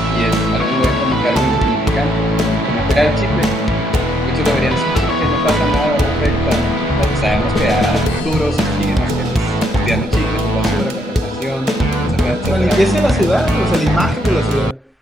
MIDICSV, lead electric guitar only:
0, 0, Header, 1, 2, 480
1, 0, Start_track
1, 0, Key_signature, 4, "major"
1, 0, Tempo, 515907
1, 1741, Time_signature, 4, 2, 24, 8
1, 13684, End_track
2, 0, Start_track
2, 0, Title_t, "Lead electric guitar"
2, 0, Program_c, 0, 29
2, 0, Note_on_c, 0, 76, 97
2, 557, Note_off_c, 0, 76, 0
2, 564, Note_on_c, 0, 73, 94
2, 782, Note_off_c, 0, 73, 0
2, 793, Note_on_c, 0, 73, 90
2, 1033, Note_off_c, 0, 73, 0
2, 1041, Note_on_c, 0, 71, 78
2, 1260, Note_off_c, 0, 71, 0
2, 1264, Note_on_c, 0, 69, 85
2, 1597, Note_off_c, 0, 69, 0
2, 4386, Note_on_c, 0, 71, 85
2, 4606, Note_on_c, 0, 76, 113
2, 4633, Note_off_c, 0, 71, 0
2, 4732, Note_off_c, 0, 76, 0
2, 4736, Note_on_c, 0, 73, 107
2, 5104, Note_on_c, 0, 71, 85
2, 5112, Note_off_c, 0, 73, 0
2, 5440, Note_off_c, 0, 71, 0
2, 13684, End_track
0, 0, End_of_file